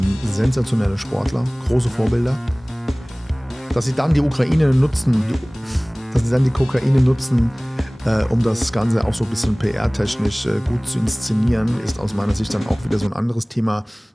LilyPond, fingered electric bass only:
\new Staff \with { instrumentName = "Fingered electric bass" } { \clef bass \time 4/4 \key c \dorian \tempo 4 = 147 c,8 c8 c,8 c8 c,8 c8 c,8 c8 | bes,,8 bes,8 bes,,8 bes,8 bes,,8 bes,8 bes,,8 bes,,8 | c,8 c8 c,8 c8 c,8 c8 c,8 bes,,8 | a,,8 a,8 a,,8 a,8 a,,8 a,8 d,8 c,8 |
c,8 c8 c,8 c8 c,8 c8 c,8 c,8 | bes,,8 bes,8 bes,,8 bes,8 bes,,8 bes,8 bes,,8 b,,8 | c,8 c8 c,8 c8 c,8 c8 c,8 c8 | a,,8 a,8 a,,8 a,8 a,,8 a,8 g,,8 a,,8 | }